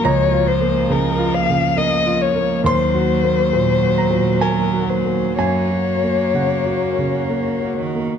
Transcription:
<<
  \new Staff \with { instrumentName = "Violin" } { \time 3/4 \key ees \dorian \tempo 4 = 67 des''8 c''8 bes'8 f''8 ees''8 des''8 | c''2 bes'8 c''8 | des''2~ des''8 r8 | }
  \new Staff \with { instrumentName = "Ambient pad" } { \time 3/4 \key ees \dorian << { <f' bes'>2. | <ges' bes'>2.~ | <ges' bes'>2. | } \\ { bes2. | bes2. | des'2. | } >> }
  \new Staff \with { instrumentName = "Grand piano" } { \time 3/4 \key ees \dorian bes''2 r4 | c'''4. bes''8 aes''4 | aes''4 ges''4 r4 | }
  \new Staff \with { instrumentName = "Grand piano" } { \time 3/4 \key ees \dorian \tuplet 3/2 { des,8 f'8 bes8 des8 f'8 des8 bes8 f'8 bes8 } | \tuplet 3/2 { ees,8 ges'8 bes8 bes,8 ges'8 bes,8 bes8 ges'8 bes8 } | \tuplet 3/2 { ges,8 ges'8 bes8 des8 ges'8 des8 bes8 ges'8 bes8 } | }
  \new Staff \with { instrumentName = "Cello" } { \clef bass \time 3/4 \key ees \dorian f2. | ges2. | bes2~ bes8 ees8 | }
>>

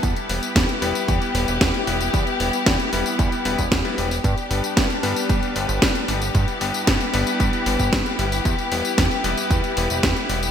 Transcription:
<<
  \new Staff \with { instrumentName = "String section" } { \time 4/4 \key e \minor \tempo 4 = 114 << { <b g'>1~ | <b g'>1 | <b g'>1~ | <b g'>1~ |
<b g'>1 | } \\ { e'1~ | e'1 | d'1 | e'1 |
e'1 | } >> }
  \new Staff \with { instrumentName = "Electric grand piano" } { \time 4/4 \key e \minor <g b e' b'>8 <g b e' b'>4 <g b e' b'>4 <g b e' b'>4 <g b e' b'>8~ | <g b e' b'>8 <g b e' b'>4 <g b e' b'>4 <g b e' b'>16 r8 <g b e' b'>16 <g b e' b'>16 r16 | r8 <g b d' b'>4 <g b d' b'>4 <g b d' b'>4 <g b d' b'>8~ | <g b d' b'>8 <g b d' b'>4 <g b d' b'>4 <g b d' b'>4 <g b e' b'>8~ |
<g b e' b'>8 <g b e' b'>4 <g b e' b'>4 <g b e' b'>4 <g b e' b'>8 | }
  \new Staff \with { instrumentName = "Analog synth bass" } { \clef bass \time 4/4 \key e \minor e,16 r16 e,,16 r16 e,16 r16 e,,16 r16 e,16 r16 e,,16 e,,16 e,16 r16 e,,8 | e,16 r16 e,,16 r16 e,16 r16 e,,16 r16 e,16 r16 e,,16 e,,16 e,16 r16 e,,8 | g,16 r16 g,,16 r16 g,16 r16 g,,16 r16 g,16 r16 g,,16 g,,16 g,16 r16 g,,8 | g,16 r16 g,,16 r16 g,16 r16 g,,16 r16 g,16 r16 g,,16 g,,16 g,16 r16 g,,8 |
e,16 r16 e,,16 r16 e,16 r16 e,,16 r16 e,16 r16 e,,16 e,,16 e,16 r16 e,,8 | }
  \new DrumStaff \with { instrumentName = "Drums" } \drummode { \time 4/4 <hh bd tamb>16 <hh tamb>16 hho16 <hh tamb>16 <hh bd sn tamb>16 <hh tamb>16 hho16 <hh tamb>16 <hh bd tamb>16 <hh tamb>16 hho16 <hh tamb>16 <hh bd sn tamb>16 <hh tamb>16 hho16 <hh tamb>16 | <hh bd tamb>16 <hh tamb>16 hho16 <hh tamb>16 <hh bd sn tamb>16 <hh tamb>16 hho16 <hh tamb>16 <hh bd tamb>16 <hh tamb>16 hho16 <hh bd tamb>16 <hh bd sn tamb>16 <hh tamb>16 hho16 <hho tamb>16 | <hh bd tamb>16 <hh tamb>16 hho16 <hh tamb>16 <hh bd sn tamb>16 <hh tamb>16 hho16 <hh tamb>16 <hh bd tamb>16 <hh tamb>16 hho16 <hh tamb>16 <hh bd sn tamb>16 <hh tamb>16 hho16 <hh tamb>16 | <hh bd tamb>16 <hh tamb>16 hho16 <hh tamb>16 <hh bd sn tamb>16 <hh tamb>16 hho16 <hh tamb>16 <hh bd tamb>16 <hh tamb>16 hho16 <hh bd tamb>16 <hh bd sn tamb>16 <hh tamb>16 hho16 <hho tamb>16 |
<hh bd tamb>16 <hh tamb>16 hho16 <hh tamb>16 <hh bd sn tamb>16 <hh tamb>16 hho16 <hh tamb>16 <hh bd tamb>16 <hh tamb>16 hho16 <hh tamb>16 <hh bd sn tamb>16 <hh tamb>16 hho16 <hh tamb>16 | }
>>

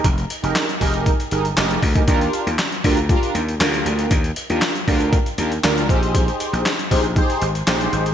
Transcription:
<<
  \new Staff \with { instrumentName = "Analog polysynth" } { \time 4/4 \key ees \major \tempo 4 = 118 r8. <ees' g' aes' bes'>8 r16 <ees' g' aes' bes'>8 r8 <ees' g' aes' bes'>16 r16 <ees' g' aes' bes'>8 r16 <ees' g' aes' bes'>16 | <d' f' g' bes'>4 r8 <d' f' g' bes'>16 r16 <d' f' g' bes'>8 r8 <d' f' g' bes'>4 | r8. <d' f' g' bes'>8 r16 <d' f' g' bes'>8 r8 <d' f' g' bes'>16 r16 <d' f' g' bes'>8 <ees' g' aes' c''>8~ | <ees' g' aes' c''>4 r8 <ees' g' aes' c''>16 r16 <ees' g' aes' c''>8 r8 <ees' g' aes' c''>4 | }
  \new Staff \with { instrumentName = "Slap bass" } { \clef bass \time 4/4 \key ees \major f,,8 r16 f,,16 r8 f,,8. r16 g,,8 f,,8 d,8 | ees,8 r16 ees,16 r8 d,8. r16 ees,8 d,8 d,8 | ees,8 r16 ees,16 r8 d,8. r16 ees,8 d,8 bes,,8~ | bes,,8 r16 bes,,16 r8 bes,,8. r16 aes,,8 bes,,8 aes,,8 | }
  \new DrumStaff \with { instrumentName = "Drums" } \drummode { \time 4/4 <hh bd>16 hh16 hh16 hh16 <hc hh sn>16 hh16 <hho bd>16 hh16 <hh bd>16 hh16 hh16 hh16 <hc hh sn>16 hh16 <hho bd>16 <hh bd>16 | <hh bd>16 hh16 hh16 hh16 <hc hh sn>16 hh16 <hho bd>16 hh16 <hh bd>16 hh16 hh16 hh16 <hc hh sn>16 hh16 hh16 hh16 | <hh bd>16 hh16 hh16 hh16 <hc hh sn>16 hh16 <hho bd>16 hh16 <hh bd>16 hh16 hh16 hh16 <hc hh sn>16 hh16 <hh bd>16 hh16 | <hh bd>16 hh16 hh16 hh16 <hc hh sn>16 hh16 <hho bd>16 hh16 <hh bd>16 hh16 hh16 hh16 <hc hh sn>16 hh16 hh16 hh16 | }
>>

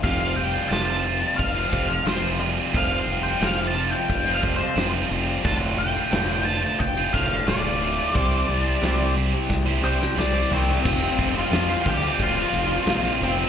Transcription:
<<
  \new Staff \with { instrumentName = "Lead electric guitar" } { \time 4/4 \key f \major \tempo 4 = 89 << { f''8 g''8 a''4 f''4 c''8 r8 | \tuplet 3/2 { f''8 c'''8 g''8 f''8 a''8 g''8~ g''8 f''8 c''8 } r4 | a''8 g''4 a''8 g''8 f''8 d''4~ | d''4. r4 g''8 d''4 |
r1 | } \\ { r1 | r1 | r1 | r2. r8 <c' c''>8~ |
<c' c''>8. <f' f''>8. <g' g''>8 <f' f''>4. <c' c''>8 | } >> }
  \new Staff \with { instrumentName = "Overdriven electric guitar" } { \time 4/4 \key f \major <f, c f g c' f'>8 <f g c' f'>8 <f, c f g c' f'>16 <f g c' f'>8 <f g c' f'>8 <f g c' f'>16 <f g c' f'>16 <f g c' f'>16 <f, c f g c' f'>16 <f g c' f'>16 <f g c' f'>8 | <f, c f g c' f'>8 <f g c' f'>8 <f, c f g c' f'>16 <f g c' f'>8 <f g c' f'>8 <f g c' f'>16 <f g c' f'>16 <f g c' f'>16 <f, c f g c' f'>16 <f g c' f'>16 <f g c' f'>8 | <d, a, d a f'>8 <a, d a f'>8 <d, a, d a f'>16 <d a f'>8 <d a f'>8 <d a f'>16 <a, d a f'>16 <d a f'>16 <d, a, d a f'>16 <d a f'>16 <a, d a f'>8 | <c g c' e' g' c''>8 <c' e' g' c''>8 <c g c' e' g' c''>16 <c' e' g' c''>8 <c' e' g' c''>8 <c' e' g' c''>16 <c' e' g' c''>16 <c' e' g' c''>16 <c g c' e' g' c''>16 <c' e' g' c''>16 <c' e' g' c''>8 |
<f, c f g c' f'>8 <f g c' f'>16 <f g c' f'>16 <f, c f g c' f'>8 <f g c' f'>16 <f g c' f'>8 <f g c' f'>16 <f g c' f'>8 <f, c f g c' f'>16 <f g c' f'>16 <f g c' f'>16 <f g c' f'>16 | }
  \new Staff \with { instrumentName = "Distorted electric guitar" } { \time 4/4 \key f \major <f, c f g c' f'>8. <f g c' f'>16 <f, c f g c' f'>8 <f g c' f'>8. <f g c' f'>16 <f g c' f'>8 <f, c f g c' f'>16 <f g c' f'>16 <f g c' f'>8 | <f, c f g c' f'>8. <f g c' f'>16 <f, c f g c' f'>8 <f g c' f'>8. <f g c' f'>16 <f g c' f'>8 <f, c f g c' f'>16 <f g c' f'>16 <f g c' f'>8 | <d, a, d a f'>8. <d a f'>16 <d, a, d a f'>8 <a, d a f'>8. <d a f'>16 <a, d a f'>8 <d, a, d a f'>16 <d a f'>16 <a, d a f'>8 | <c g c' e' g' c''>8. <c' e' g' c''>16 <c g c' e' g' c''>8 <c' e' g' c''>8. <c' e' g' c''>16 <c' e' g' c''>8 <c g c' e' g' c''>16 <c' e' g' c''>16 <c' e' g' c''>8 |
<f, c f g c' f'>8 <f g c' f'>8 <f, c f g c' f'>16 <f g c' f'>8 <f g c' f'>8 <f g c' f'>8. <f, c f g c' f'>16 <f g c' f'>16 <f g c' f'>16 <f g c' f'>16 | }
  \new Staff \with { instrumentName = "Clean electric guitar" } { \clef bass \time 4/4 \key f \major <f, c f>8 <f, c>8 <f, c f>8 <f, c>8 <f, c>8 <f, c f>8 <f, c>8 <f, c>8 | <f, c f>8 <f, c>8 <f, c f>8 <f, c>8 <f, c>8 <f, c f>8 <f, c>8 <f, c>8 | <d, a, d>8 <d, a,>8 <d, a, d>8 <d, a,>8 <d, a,>8 <d, a, d>8 <d, a,>8 <d, a,>8 | <c g c'>8 <c g>8 <c g c'>8 <c g>8 <c g>8 <c g c'>8 c8 <c g>8 |
r1 | }
  \new Staff \with { instrumentName = "Fingered electric bass" } { \clef bass \time 4/4 \key f \major f,,4 f,,4 f,,8 f,,8 f,,4 | f,,8 f,,8 f,,4 f,,4 f,,8 f,,8 | f,,4 f,,4 f,,8 f,,8 d,,4 | c,8 c,8 c,4 c,4 c,8 c,8 |
f,,8 f,,8 f,8 d,8 d,,8 f,,8 bes,,8 f,,8 | }
  \new DrumStaff \with { instrumentName = "Drums" } \drummode { \time 4/4 <hho bd>4 <hho sn>4 <hho bd>8 bd8 <hho sn>4 | <hho bd>4 <hho sn>4 <hho bd>8 bd8 <hho sn>4 | <hho bd>4 <hho sn>4 <hho bd>8 bd8 <hho sn>8. sn16 | <hho bd>4 <hho sn>4 <bd sn>16 tommh8 sn16 sn8 tomfh16 tomfh16 |
<cymc bd>8 <cymc bd>8 <cymc sn>8 <cymc bd>8 <cymc bd>8 cymc8 <cymc sn>8 cymc8 | }
>>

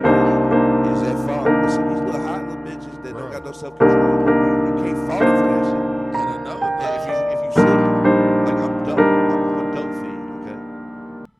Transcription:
<<
  \new Staff \with { instrumentName = "Grand piano" } { \time 4/4 \key c \minor \tempo 4 = 64 << { r1 | r2 r8 bes''8 g''16 ees''16 d''8 | r1 | } \\ { <bes d' ees' c''>8 <bes d' ees' c''>8. r16 <bes d' ees' bes'>4. r4 | <bes d' ees' bes'>8 <bes d' ees' bes'>8. r16 <bes d' ees' c''>4. r4 | <g d' ees' bes'>8 <g d' ees' c''>8. r16 <g d' ees' bes'>4. r4 | } >> }
  \new Staff \with { instrumentName = "Grand piano" } { \clef bass \time 4/4 \key c \minor <c, c>1 | <c, c>1 | <bes,, bes,>1 | }
>>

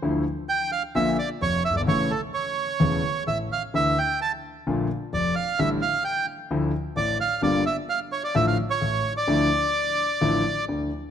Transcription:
<<
  \new Staff \with { instrumentName = "Bandoneon" } { \time 4/4 \key d \minor \tempo 4 = 130 r4 g''8 f''8 e''8 d''8 cis''8 e''16 d''16 | cis''8 a'8 cis''2 e''8 f''8 | e''8 g''8 a''8 r4. d''8 f''8 | e''8 f''8 g''8 r4. d''8 f''8 |
d''8 e''8 f''8 cis''16 d''16 e''16 f''8 cis''4 d''16~ | d''2. r4 | }
  \new Staff \with { instrumentName = "Grand piano" } { \clef bass \time 4/4 \key d \minor <d, d f a e'>8 r4. <bes,, bes, d f bes f'>8 r8 <f,, f,>8 r32 fis,,32 g,,32 gis,,32 | <a,, a, cis e a e'>8 r4. <e,, e, cis e a e'>8 r8 <a,, a,>8 r8 | <d, d e a e'>8 r4. <bes,, bes, d a bes f'>8 r8 <f,, f,>8 r8 | <a,, a, d g a e'>8 r4. <d, d f a e'>8 r8 <a,, a,>8 r8 |
<g,, g, d g bes f'>8 r4. <a,, a, d f a f'>8 r8 <a,, a,>8 r8 | <d, d f a e'>8 r4. <a,, a, d f a e'>8 r8 <d, d>8 r8 | }
>>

